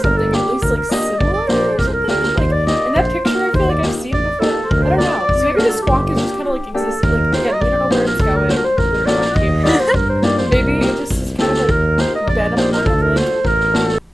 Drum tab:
SD |--o---o-|--o-o-oo|--o---o-|--o---o-|
BD |o---o---|o---o---|o---o---|o---o---|

SD |--o---o-|--o-----|o-o---oo|o-o-oooo|
BD |o---o---|o-------|o---o---|o---o---|

SD |o-ooo-oo|o-oooooo|o-o---oo|o-oooooo|
BD |o---o---|o---o---|o---o---|o---o---|